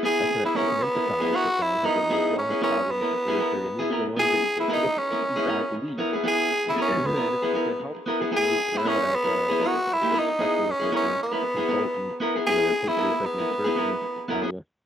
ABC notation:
X:1
M:4/4
L:1/16
Q:"Swing 16ths" 1/4=116
K:C#dor
V:1 name="Clean electric guitar"
[B,EG]2 z [B,EG] [B,EA] z2 [B,EA] z [B,EG] [B,EA] z3 [B,EA] z | [B,EG]2 z [B,EG] [B,EA] z2 [B,EA] z [B,EG] [B,EA] z2 [B,EG] [B,EA] z | [B,EG]2 z [B,EG] [B,EA] z2 [B,EA] z [B,EG] [B,EA] z3 [B,EA] [B,EG] | [B,EG]2 z [B,EG] [B,EA] z2 [B,EA] z [B,EG] [B,EA] z3 [B,EA] [B,EG] |
[B,EG]2 z [B,EG] [B,EA] z2 [B,EA] z [B,EG] [B,EA] z2 [B,EG] [B,EA] z | [B,EG]2 z [B,EG] [B,EA] z2 [B,EA] z [B,EG] [B,EA] z3 [B,EA] [B,EG] | [B,EG]2 z [B,EG] [B,EA] z2 [B,EA] z [B,EG] [B,EA] z3 [B,EA] [B,EG] |]
V:2 name="Tenor saxophone"
G3 E C2 B,4 F2 E2 D2- | D2 C2 C2 B,8 z2 | G3 E D2 C6 z4 | G3 E C2 B,6 z4 |
G3 E C2 B,4 F2 E2 D2- | D2 C2 C2 B,8 z2 | G3 E3 B,8 z2 |]